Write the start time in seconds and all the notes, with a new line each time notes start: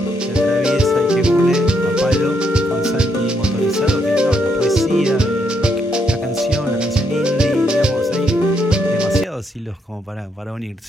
Already playing: G3
0.06 A4
0.21 G4, shekere
0.35 D4 A#4 D5, shekere
0.65 G4 A#4 D5, shekere
0.79 A4, shekere
0.95 A#4
1.09 F3 G4, shekere
1.24 F4, shekere
1.39 F3 G4
1.53 A4, shekere
1.68 G3 A#4, shekere
1.83 A4
1.97 G4 C5, shekere
2.11 D4 A#4, shekere
2.41 G4, shekere
2.55 shekere
2.71 E5
2.85 A#3, shekere
3.00 shekere
3.15 A#3 C5
3.29 shekere
3.44 G3, shekere
3.58 G4 A4
3.73 G4 A4, shekere
3.87 D4 A#4, shekere
4.02 D5
4.17 G4 C5 D5, shekere
4.32 A#4, shekere
4.46 C5
4.61 G4 A#4, shekere
4.76 E4, shekere
4.90 G3 F4 A4
5.05 G4, shekere
5.19 A#3 A#4, shekere
5.50 shekere
5.63 F4 D5, shekere
5.93 A#4 F5, shekere
6.08 shekere
6.22 E5
6.37 D5, shekere
6.52 shekere
6.67 A#3 C5
6.81 shekere
6.96 G3, shekere
7.10 A4 A#4
7.23 G4 C5, shekere
7.39 D4 A#4 D5, shekere
7.54 E4
7.68 G4 D5, shekere
7.84 C5, shekere
7.98 A#4
8.13 F3 A4, shekere
8.28 F4, shekere
8.41 F3 G4
8.57 A4, shekere
8.70 G3 D5, shekere
8.85 A4
9.00 G4, shekere
9.14 D4 A#4, shekere